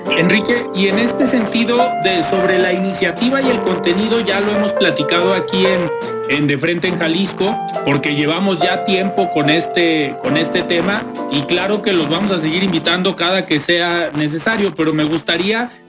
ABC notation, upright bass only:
X:1
M:4/4
L:1/8
Q:"Swing" 1/4=70
K:F
V:1 name="Upright bass" clef=bass
B,,,2 C,,2 D,,2 F,,2 | G,,2 A,,2 C,2 B,,2 | F,,4 C,,3 C,, | =B,,,2- (3B,,, D,, _E,, =E,,4 |]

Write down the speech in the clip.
Enrique, y en este sentido, sobre la iniciativa y el contenido, ya lo hemos platicado aquí en, De Frente en Jalisco, porque llevamos ya tiempo con este, con este tema y claro que los vamos a seguir invitando cada que sea necesario, pero me gustaría